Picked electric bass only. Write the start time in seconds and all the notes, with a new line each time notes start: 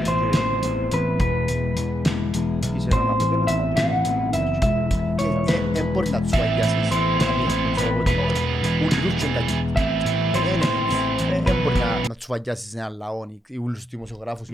0.07 A1
0.35 A1
0.64 A1
0.93 A1
1.20 E1
1.49 E1
1.77 E1
2.05 E1
2.35 E1
2.63 B1
2.92 A1
3.20 A1
3.49 A1
3.77 A1
4.06 A1
4.34 F#1
4.62 E1
4.91 E1
5.19 E1
5.48 E1
5.77 E1
6.04 E1
6.34 A1
6.62 A1
6.90 A1
7.19 A1
7.48 A1
7.77 A1
8.06 E1
8.34 E1
8.63 E1
8.92 E1
9.21 E1
9.49 E1
9.78 A1
10.06 A1
10.34 A1
10.62 A1
10.91 A1
11.20 A1
11.47 B1
11.76 B1